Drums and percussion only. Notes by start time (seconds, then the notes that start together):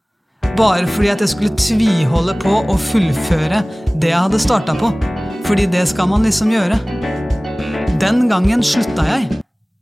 0.43 kick, closed hi-hat, muted conga, low conga
0.72 open hi-hat, muted conga, high conga
0.87 closed hi-hat
1.00 kick, snare, closed hi-hat, muted conga, high conga
1.29 open hi-hat, muted conga, low conga
1.44 closed hi-hat
1.58 kick, closed hi-hat, muted conga
1.86 open hi-hat, muted conga, high conga
2.01 closed hi-hat, high conga
2.16 kick, snare, closed hi-hat
2.31 high conga
2.44 open hi-hat, muted conga, high conga
2.58 closed hi-hat, low conga
2.73 kick, closed hi-hat, low conga
3.01 open hi-hat, muted conga, high conga
3.16 closed hi-hat
3.29 kick, snare, closed hi-hat, high conga
3.59 open hi-hat, muted conga, low conga
3.72 closed hi-hat
3.86 kick, closed hi-hat
4.15 open hi-hat, muted conga, high conga
4.30 closed hi-hat, high conga
4.45 kick, snare, closed hi-hat
4.58 high conga
4.72 open hi-hat, high conga
4.86 closed hi-hat, low conga
5.02 kick, closed hi-hat, low conga
5.30 open hi-hat, high conga
5.45 closed hi-hat
5.58 kick, snare, closed hi-hat, muted conga, high conga
5.87 open hi-hat, muted conga, low conga
6.02 closed hi-hat
6.16 kick, closed hi-hat, muted conga
6.44 open hi-hat, muted conga, high conga
6.59 closed hi-hat, high conga
6.73 kick, snare, closed hi-hat
6.88 high conga
7.02 open hi-hat, muted conga, high conga
7.16 closed hi-hat, low conga
7.30 kick, closed hi-hat, muted conga, low conga
7.59 open hi-hat, muted conga, high conga
7.74 closed hi-hat
7.87 kick, snare, closed hi-hat, high conga
8.16 open hi-hat, muted conga, low conga
8.30 closed hi-hat
8.44 kick, snare
8.74 snare, muted conga, high conga
8.88 snare, high conga
9.02 kick, snare
9.16 high conga
9.30 snare, muted conga, high conga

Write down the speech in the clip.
bare fordi at jeg skulle tviholde på å fullføre det jeg hadde starta på. Fordi det skal man liksom gjøre. Den gangen slutta jeg.